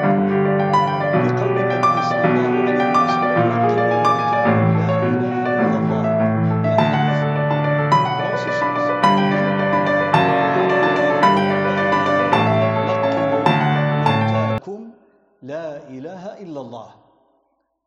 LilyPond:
<<
  \new Staff \with { instrumentName = "Grand piano" } { \time 2/4 \key g \lydian \tempo 4 = 108 << { r4 r16 b''8 r16 | r4 r16 d'''8 r16 | \key d \major r4 r16 d'''8 r16 | r4 r16 d'''8 r16 |
r8. cis''16 r8. d''16 | r8. e''16 r8. e''16 | a''8 r4. | b''8 r4. |
b''8 r4. | a''8 r4. | b''8 r4. | a''8 r4. |
a''8 r8 a''8 r8 | } \\ { r2 | r2 | r2 | r2 |
r2 | r2 | r16 fis''16 d''16 a'16 d''16 a''16 d''16 a'16 | r16 fis''16 d''16 b'16 d''16 b''16 d''16 b'16 |
r16 g''16 d''16 b'16 d''16 b''16 d''16 b'16 | r16 d''16 a'16 fis16 d''16 a''16 d''16 a'16 | r16 g''16 d''16 b'16 d''16 b''16 d''16 b'16 | r16 e''16 cis''16 a'16 cis''16 a''16 cis''16 a'16 |
r16 fis''16 d''16 a'16 r16 g''16 cis''16 a'16 | } >> }
  \new Staff \with { instrumentName = "Grand piano" } { \time 2/4 \key g \lydian <g,, g,>16 d16 g'16 d''16 g''8 g''16 d''16 | <b,, b,>16 b16 g'16 d''16 g''8 g''16 d''16 | \key d \major <b,, b,>16 b16 g'16 d''16 g''8 g''16 d''16 | <bes,, bes,>16 bes16 aes'16 d''16 aes''8 aes''16 d''16 |
<a,, a,>16 e16 a'8 b,16 fis16 fis'8 | <a,, a,>16 e16 a'8 a,16 e16 a'8 | d,4~ d,16 d'8 r16 | b,,4~ b,,16 d'8 r16 |
<g,, g,>4~ <g,, g,>16 d'8 r16 | <fis,, fis,>4~ <fis,, fis,>16 d'8 r16 | <g,, g,>4~ <g,, g,>16 d'8 r16 | <a,, a,>4~ <a,, a,>16 cis'8 r16 |
d,4 a,4 | }
>>